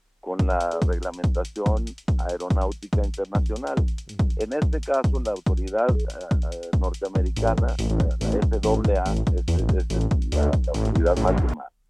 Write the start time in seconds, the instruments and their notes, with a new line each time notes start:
0.39 kick, closed hi-hat
0.50 closed hi-hat
0.60 closed hi-hat
0.71 closed hi-hat
0.82 kick, closed hi-hat
0.92 closed hi-hat
1.03 closed hi-hat
1.14 closed hi-hat
1.24 kick, closed hi-hat
1.35 closed hi-hat
1.45 closed hi-hat
1.56 closed hi-hat
1.66 kick, closed hi-hat
1.77 closed hi-hat
1.87 closed hi-hat
1.98 closed hi-hat
2.08 kick, closed hi-hat
2.19 closed hi-hat
2.29 closed hi-hat
2.40 closed hi-hat
2.51 kick, closed hi-hat
2.62 closed hi-hat
2.72 closed hi-hat
2.83 closed hi-hat
2.93 kick, closed hi-hat
3.04 closed hi-hat
3.14 closed hi-hat
3.25 closed hi-hat
3.35 kick, closed hi-hat
3.46 closed hi-hat
3.56 closed hi-hat
3.67 closed hi-hat
3.77 kick, closed hi-hat
3.88 closed hi-hat
3.98 closed hi-hat
4.09 closed hi-hat
4.20 kick, closed hi-hat
4.30 closed hi-hat
4.41 closed hi-hat
4.52 closed hi-hat
4.62 kick, closed hi-hat
4.73 closed hi-hat
4.83 closed hi-hat
4.94 closed hi-hat
5.04 kick, closed hi-hat
5.15 closed hi-hat
5.25 closed hi-hat
5.36 closed hi-hat
5.46 kick, closed hi-hat
5.57 closed hi-hat
5.67 closed hi-hat
5.78 closed hi-hat
5.89 kick, closed hi-hat
6.00 closed hi-hat
6.10 closed hi-hat
6.21 closed hi-hat
6.31 kick, closed hi-hat
6.42 closed hi-hat
6.52 closed hi-hat
6.63 closed hi-hat
6.73 kick, closed hi-hat
6.84 closed hi-hat
6.94 closed hi-hat
7.05 closed hi-hat
7.15 kick, closed hi-hat
7.26 closed hi-hat
7.36 detuned saw bass A1, open hi-hat
7.47 closed hi-hat
7.58 kick, closed hi-hat
7.68 open hi-hat
7.79 detuned saw bass A1, open hi-hat
7.90 detuned saw bass A1, closed hi-hat
8.00 kick, closed hi-hat
8.11 closed hi-hat
8.21 detuned saw bass A1, open hi-hat
8.32 closed hi-hat
8.42 kick, closed hi-hat
8.53 closed hi-hat
8.63 detuned saw bass A1, open hi-hat
8.74 closed hi-hat
8.84 kick, closed hi-hat
8.95 closed hi-hat
9.05 detuned saw bass A1, open hi-hat
9.16 closed hi-hat
9.27 kick, closed hi-hat
9.38 closed hi-hat
9.48 detuned saw bass E2, open hi-hat
9.59 detuned saw bass A1, closed hi-hat
9.69 kick, closed hi-hat
9.80 closed hi-hat
9.90 detuned saw bass A1, open hi-hat
10.01 closed hi-hat
10.11 kick, closed hi-hat
10.22 closed hi-hat
10.32 detuned saw bass D2, open hi-hat
10.43 closed hi-hat
10.53 kick, closed hi-hat, riser
10.64 closed hi-hat
10.74 detuned saw bass A1, open hi-hat
10.85 closed hi-hat
10.96 kick, closed hi-hat
11.07 open hi-hat
11.17 detuned saw bass A1, open hi-hat
11.28 detuned saw bass A1, closed hi-hat
11.38 kick, closed hi-hat
11.49 closed hi-hat